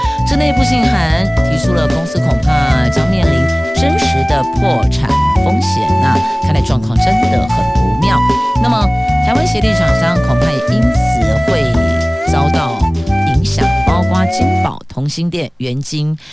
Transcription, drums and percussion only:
0.03 kick, closed hi-hat
0.18 closed hi-hat
0.30 kick, closed hi-hat
0.57 kick, closed hi-hat
0.71 closed hi-hat
0.83 snare
1.10 kick, closed hi-hat
1.25 closed hi-hat
1.37 kick, closed hi-hat
1.51 snare
1.63 closed hi-hat
1.77 closed hi-hat
1.90 snare
2.04 snare
2.16 closed hi-hat
2.30 kick, closed hi-hat
2.43 kick, closed hi-hat
2.70 kick, closed hi-hat
2.85 closed hi-hat
2.96 snare
3.11 closed hi-hat
3.23 kick, closed hi-hat
3.37 closed hi-hat
3.49 closed hi-hat
3.63 snare
3.75 closed hi-hat
3.90 closed hi-hat
4.02 snare
4.17 snare
4.28 kick, closed hi-hat
4.43 closed hi-hat
4.56 kick, closed hi-hat
4.70 closed hi-hat
4.83 kick, closed hi-hat
4.97 closed hi-hat
5.09 snare
5.24 closed hi-hat
5.36 kick, closed hi-hat
5.50 closed hi-hat
5.62 closed hi-hat
5.89 closed hi-hat
6.03 closed hi-hat
6.15 snare
6.29 snare, closed hi-hat
6.42 closed hi-hat
6.56 kick, snare, closed hi-hat
6.69 kick, closed hi-hat
6.84 closed hi-hat
6.96 kick, closed hi-hat
7.11 closed hi-hat
7.23 snare
7.37 kick
7.49 closed hi-hat
7.64 closed hi-hat
7.75 kick, closed hi-hat
8.02 closed hi-hat
8.17 closed hi-hat
8.30 snare
8.44 snare
8.55 kick, closed hi-hat
8.70 closed hi-hat
8.81 kick, closed hi-hat
9.08 kick, closed hi-hat
9.23 closed hi-hat
9.35 snare
9.50 closed hi-hat
9.61 kick, closed hi-hat
9.76 closed hi-hat
9.88 kick, closed hi-hat
10.15 closed hi-hat
10.29 closed hi-hat
10.42 snare
10.56 snare, closed hi-hat
10.67 closed hi-hat
10.82 kick, closed hi-hat
10.94 kick, closed hi-hat
11.21 kick, closed hi-hat
11.36 closed hi-hat
11.48 snare
11.62 snare
11.74 kick, closed hi-hat
11.88 closed hi-hat
12.01 closed hi-hat
12.27 closed hi-hat
12.41 closed hi-hat
12.54 snare
12.68 snare, closed hi-hat
12.79 kick, closed hi-hat
12.94 snare, closed hi-hat
13.07 kick, closed hi-hat
13.22 closed hi-hat
13.34 kick, closed hi-hat
13.49 closed hi-hat
13.61 snare
13.75 snare, closed hi-hat
13.87 kick, closed hi-hat
14.02 closed hi-hat
14.15 closed hi-hat
14.29 closed hi-hat
14.41 closed hi-hat
14.55 closed hi-hat

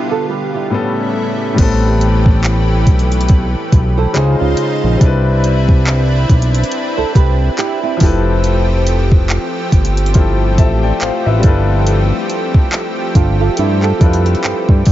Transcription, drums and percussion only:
1.58 kick, closed hi-hat, crash
2.01 closed hi-hat
2.26 kick
2.44 clap, closed hi-hat
2.87 kick, closed hi-hat
2.99 closed hi-hat
3.12 closed hi-hat
3.21 closed hi-hat
3.28 kick, closed hi-hat
3.72 kick, closed hi-hat
4.16 clap, closed hi-hat
4.57 closed hi-hat
5.01 kick, closed hi-hat
5.44 closed hi-hat
5.69 kick
5.87 clap, closed hi-hat
6.29 kick, closed hi-hat
6.42 closed hi-hat
6.54 closed hi-hat
6.64 closed hi-hat
6.72 closed hi-hat
7.15 kick, closed hi-hat
7.59 clap, closed hi-hat
8.00 kick, open hi-hat
8.44 closed hi-hat
8.87 closed hi-hat
9.12 kick
9.30 clap, closed hi-hat
9.72 kick, closed hi-hat
9.85 closed hi-hat
9.97 closed hi-hat
10.06 closed hi-hat
10.14 kick, closed hi-hat
10.58 kick, closed hi-hat
11.01 clap, closed hi-hat
11.43 kick, closed hi-hat
11.87 closed hi-hat
12.30 closed hi-hat
12.54 kick
12.72 clap, closed hi-hat
13.15 kick, closed hi-hat
13.57 closed hi-hat
13.83 clap
14.01 kick, closed hi-hat
14.13 closed hi-hat
14.26 closed hi-hat
14.35 closed hi-hat
14.44 clap, closed hi-hat
14.69 kick
14.86 kick, open hi-hat

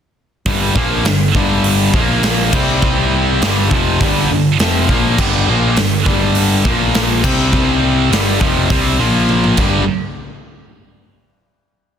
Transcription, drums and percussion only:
0.45 kick, open hi-hat
0.76 kick
1.05 snare, open hi-hat
1.35 kick
1.64 open hi-hat
1.94 kick
2.23 snare, open hi-hat
2.53 kick, crash
2.82 kick
3.42 snare, open hi-hat
3.71 kick
4.01 kick, open hi-hat
4.59 snare, open hi-hat
4.89 kick
5.18 kick, crash
5.76 snare, open hi-hat
6.06 kick
6.35 open hi-hat
6.65 kick
6.94 snare, open hi-hat
7.24 kick, crash
7.53 kick
8.12 snare, open hi-hat
8.41 kick
8.70 kick, open hi-hat
9.29 high tom
9.44 mid tom
9.57 kick, crash

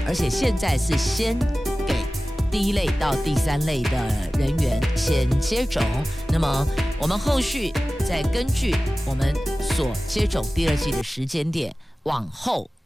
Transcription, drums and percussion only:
0.08 closed hi-hat, shaker
0.19 kick, mid tom, open hi-hat, shaker
0.33 closed hi-hat, shaker
0.43 kick, closed hi-hat, shaker
0.57 closed hi-hat, shaker
0.68 mid tom, open hi-hat, shaker
0.82 shaker
0.92 kick, cross-stick, clap, closed hi-hat, shaker
1.06 closed hi-hat, mid tom, shaker
1.17 open hi-hat, shaker
1.30 closed hi-hat, shaker
1.41 kick, closed hi-hat, shaker
1.55 closed hi-hat, shaker
1.65 open hi-hat, shaker
1.79 shaker
1.90 kick, cross-stick, clap, closed hi-hat, shaker
2.03 closed hi-hat, shaker
2.14 mid tom, open hi-hat, shaker
2.28 closed hi-hat, shaker
2.39 kick, closed hi-hat, mid tom, shaker
2.52 closed hi-hat, shaker
2.63 open hi-hat, shaker
2.77 shaker
2.87 kick, cross-stick, clap, closed hi-hat, shaker
3.01 closed hi-hat, shaker
3.12 open hi-hat, shaker
3.26 closed hi-hat, shaker
3.36 kick, closed hi-hat, shaker
3.50 closed hi-hat, shaker
3.61 open hi-hat, shaker
3.74 closed hi-hat, shaker
3.85 kick, cross-stick, clap, closed hi-hat, shaker
3.98 closed hi-hat, shaker
4.09 kick, mid tom, open hi-hat, shaker
4.23 closed hi-hat, shaker
4.34 kick, closed hi-hat, shaker
4.47 closed hi-hat, shaker
4.59 mid tom, open hi-hat, shaker
4.72 shaker
4.83 kick, cross-stick, clap, closed hi-hat, shaker
4.96 closed hi-hat, mid tom, shaker
5.07 open hi-hat, shaker
5.20 closed hi-hat, shaker
5.31 kick, closed hi-hat, shaker
5.45 closed hi-hat, shaker
5.56 open hi-hat, shaker
5.70 shaker
5.80 kick, cross-stick, clap, closed hi-hat, shaker
5.94 closed hi-hat, shaker
6.05 mid tom, open hi-hat, shaker
6.18 closed hi-hat, shaker
6.29 kick, closed hi-hat, mid tom, shaker
6.43 closed hi-hat, shaker
6.54 open hi-hat, shaker
6.67 shaker
6.78 kick, cross-stick, clap, closed hi-hat, shaker
6.92 closed hi-hat, shaker
7.03 open hi-hat, shaker
7.16 closed hi-hat, shaker
7.27 kick, closed hi-hat, shaker
7.40 closed hi-hat, shaker
7.51 open hi-hat, shaker
7.65 shaker
7.75 kick, cross-stick, clap, closed hi-hat, shaker
7.89 closed hi-hat, shaker
8.00 kick, mid tom, open hi-hat, shaker
8.13 closed hi-hat, shaker
8.24 kick, closed hi-hat, shaker
8.38 closed hi-hat, shaker
8.48 mid tom, open hi-hat, shaker
8.62 shaker
8.73 kick, cross-stick, clap, closed hi-hat, shaker
8.86 closed hi-hat, mid tom, shaker
8.97 open hi-hat, shaker
9.11 closed hi-hat, shaker
9.22 kick, closed hi-hat, shaker
9.35 closed hi-hat, shaker
9.46 open hi-hat, shaker
9.60 shaker
9.70 kick, cross-stick, clap, closed hi-hat, shaker
9.84 closed hi-hat, shaker
9.95 mid tom, open hi-hat, shaker
10.08 closed hi-hat, shaker
10.19 kick, closed hi-hat, mid tom, shaker
10.32 closed hi-hat, shaker
10.43 open hi-hat, shaker
10.57 shaker
10.68 kick, cross-stick, clap, closed hi-hat, shaker
10.81 closed hi-hat, shaker
10.92 open hi-hat, shaker

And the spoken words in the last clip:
而且现在是先给。第一类到第三类的人员先接种，那么我们后续再根据我们所接种第二剂的时间点往后